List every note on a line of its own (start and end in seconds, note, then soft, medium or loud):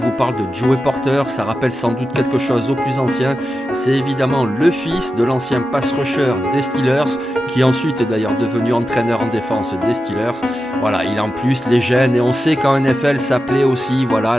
0.00 0.63 B3 medium
0.00 0.94 C#4 medium
0.00 0.02 E4 medium
0.00 0.31 E4 medium
0.00 0.33 G#4 medium
0.33 0.50 G#4 medium
0.63 0.92 B3 medium
0.94 1.23 C#4 medium
1.24 1.53 E4 medium
1.55 1.84 G#4 medium
1.86 2.15 B3 medium
2.16 2.45 C#4 medium
2.47 2.76 E4 medium
2.77 3.06 G#4 medium
3.08 3.37 A#3 medium
3.38 3.67 C#4 medium
3.69 3.98 F#4 medium
3.99 4.17 G#4 medium
4.30 4.59 A#3 medium
4.60 4.90 C#4 medium
4.91 5.20 F#4 medium
5.21 5.51 G#4 medium
5.52 5.81 A#3 medium
5.82 6.12 C#4 loud
6.13 6.43 F#4 medium
6.44 6.73 G#4 medium
6.74 7.04 A#3 medium
7.05 7.23 A#3 medium
7.36 7.65 A#4 loud
7.67 7.96 A#3 medium
7.98 8.27 B3 medium
8.28 8.57 C#4 medium
8.59 8.88 E4 medium
8.90 9.19 G#4 medium
9.20 9.49 B3 medium
9.51 9.80 C#4 medium
9.81 10.10 E4 loud
10.12 10.29 G#4 medium
10.43 10.72 B3 loud
10.73 11.02 C#4 medium
11.04 11.33 E4 medium
11.34 11.63 G#4 medium
11.65 11.94 B3 medium
11.96 12.25 C#4 medium
12.27 12.55 E4 medium
12.57 12.86 G#4 medium
12.88 13.17 A#3 medium
13.18 13.47 C#4 medium
13.49 13.78 F#4 loud
13.79 13.97 G#4 medium
14.10 14.27 A#3 medium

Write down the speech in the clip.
vous parle de Joey Porter, ça rappelle sans doute quelque chose au plus ancien. C'est évidemment le fils de l'ancien pass rusher des Steelers, qui ensuite est d'ailleurs devenu entraîneur en défense des Steelers. Voilà, il a en plus les gènes, et on sait qu'en NFL, ça plaît aussi, voilà,